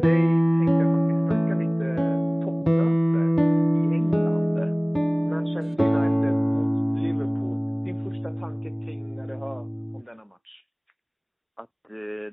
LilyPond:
\new Staff \with { instrumentName = "Nylon-string guitar" } { \time 4/4 \key a \major \tempo 4 = 39 << { r8 cis'4 r4 d'4 r8 | <a, cis' e' a' cis''>1 | } \\ { e4 a8 cis'8 e4 gis8 d'8 | r1 | } >> }